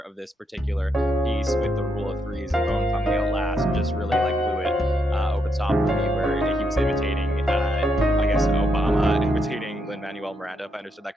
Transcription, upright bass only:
0.57 C#2
1.63 G#1
2.33 C#2
2.50 D#2
2.68 G#1
3.75 D#2
4.80 C#2
5.87 G#1
6.76 C2
6.93 C#2
7.98 G#1
9.03 C#2

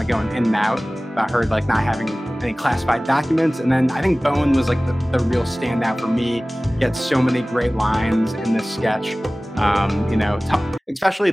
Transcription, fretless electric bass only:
0.11 E1
1.42 G1
1.74 G1
2.72 F1
4.35 F1
4.54 F1
5.33 F1
6.64 A1
7.62 C2
7.94 E1
9.57 E1
9.76 E1
10.54 E1

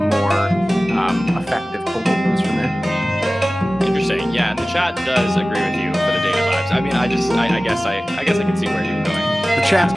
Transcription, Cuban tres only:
Already playing: D#4
0.11 C#4
0.30 F4
0.69 G4
1.08 C5
1.47 G4
1.87 F4
2.06 C4
2.44 C4
2.83 D#4
3.23 A#3
3.42 C#4
3.81 G4
4.19 A#4
4.58 F4
4.97 C4
5.16 G#3
5.55 C4
5.94 D#4
6.33 A#3
6.53 C#4
6.91 G4
7.30 A#4
7.69 F4
8.08 C4
8.28 G#3
8.66 C4
9.05 D#4
9.43 A#3
9.63 C#4

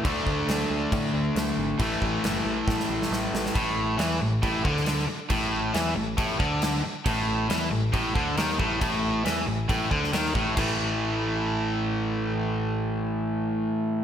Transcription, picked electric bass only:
0.05 D2
0.26 D2
0.48 D2
0.70 D2
0.92 A2
1.14 D2
1.35 D2
1.57 G#1
1.79 A1
2.02 A1
2.24 F#1
2.45 A1
2.68 A2
2.89 A1
3.11 A1
3.34 A1
3.55 A1
3.99 E2
4.21 A1
4.43 A1
4.65 D2
5.09 muted picked electric bass stroke
5.30 A1
5.74 E2
5.96 A1
6.18 A1
6.40 D2
6.84 muted picked electric bass stroke
7.06 A1
7.50 E2
7.72 A1
7.94 A1
8.15 D2
8.38 D#2
8.60 A1
8.82 A1
9.25 E2
9.47 A1
9.69 A1
9.91 D2
10.13 D#2
10.35 A1
10.57 A1

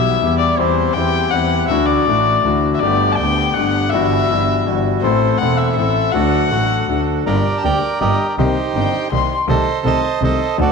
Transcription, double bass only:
Already playing: B1
0.23 E2
0.60 E2
0.96 E2
1.34 E2
1.71 D2
2.07 A1
2.44 D2
2.82 G1
3.19 D2
3.57 G1
3.94 G1
4.30 G1
4.68 G1
5.04 A1
5.41 E1
5.78 A1
6.15 D2
6.52 A1
6.89 D2
7.26 G1
7.64 D2
8.02 G1
8.38 C2
8.75 G1
9.12 C2
9.48 C2
9.84 C2
10.22 C2
10.59 D2

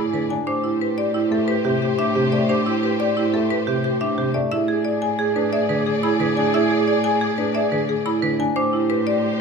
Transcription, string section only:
Already playing: G#4 D5
0.47 G4 C5
4.52 G#4 D5
8.56 G4 C5

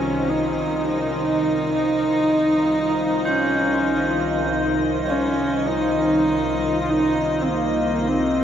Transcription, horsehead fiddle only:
Already playing: C#4
0.29 D#4
0.87 D#4
3.27 C#4
5.06 C#4
5.67 D#4
6.82 F4
6.90 D#4
7.41 C4
7.48 A#3
8.08 C4

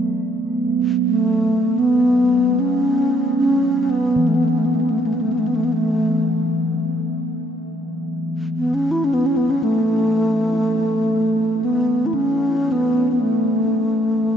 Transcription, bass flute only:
1.06 A3
1.79 B3
2.60 C#4
3.38 C#4
3.83 C#4
3.90 B3
4.28 A3
4.35 B3
4.44 A3
4.49 B3
4.58 A3
4.66 B3
4.75 A3
4.81 B3
4.90 A3
4.99 B3
5.07 A3
5.14 B3
5.21 A3
5.32 B3
5.39 A3
5.47 B3
5.55 A3
5.65 B3
5.73 A3
8.57 B3
8.74 C#4
8.91 E4
9.04 C#4
9.14 B3
9.26 C#4
9.37 B3
9.50 C#4
9.63 A3
11.65 B3
12.06 E4
12.14 C#4
12.72 B3
13.11 B3
13.20 A3

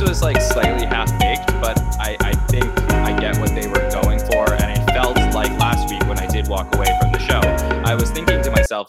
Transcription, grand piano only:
Already playing: F3 A#3 C#4 G#4
0.61 F#3 A#3 C#4
0.66 F#4
2.87 D#3 G#3 C4
2.92 F#4
5.14 D#3 G#3 C4
5.19 F#4
7.40 G#3 A#3 C#4 F4
7.45 A#4

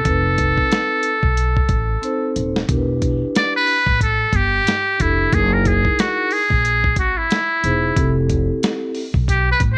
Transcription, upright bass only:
0.05 F1
1.23 B1
1.69 A1
2.36 D#1
2.69 E1
3.87 A1
4.33 G1
5.00 F1
5.33 F#1
6.50 A#1
6.96 G#1
7.64 E1
7.97 F1
9.14 B1
9.60 A1

